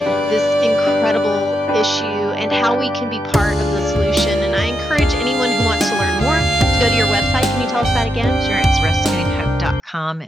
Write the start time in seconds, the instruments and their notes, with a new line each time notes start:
Already playing: violin D5, tonewheel organ D5
0.04 grand piano G1 G2 D4 G4 B4, tonewheel organ G2 D3 B3 G4
0.86 grand piano D4 G4 B4
1.68 grand piano D4 G4 B4
2.51 grand piano D4 G4 B4
3.33 fingered electric bass D2, tonewheel organ D3 G#3 F4, grand piano D3 D4 F4 G#4, kick, floor tom, crash
3.78 violin D5
3.95 fingered electric bass D2, floor tom
4.17 grand piano F4 A#4, snare
4.58 violin D#5, floor tom
4.99 grand piano D4 F4 G#4, violin F5, kick, floor tom
5.60 floor tom
5.80 grand piano D4 F4 G#4, violin G#5, snare
6.00 floor tom
6.21 fingered electric bass D2, violin F5
6.41 floor tom
6.61 fingered electric bass G1, grand piano G2 C4 D4 G4, tonewheel organ C4 D4 G5, kick, floor tom
7.21 fingered electric bass G1, floor tom
7.42 grand piano C4 D4 G4, snare
7.82 fingered electric bass G#1, violin G5, floor tom
8.23 grand piano C4 D4 G4, violin G5, floor tom
8.64 fingered electric bass G1, kick
8.85 floor tom
9.05 grand piano C4 D4 A#4, snare
9.25 floor tom
9.46 fingered electric bass C2
9.66 floor tom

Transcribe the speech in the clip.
this incredible issue and how we can be part of the solution. And I encourage anyone who wants to learn more to go to your website. Can you tell us that again? Sure. It's rescuinghope.com.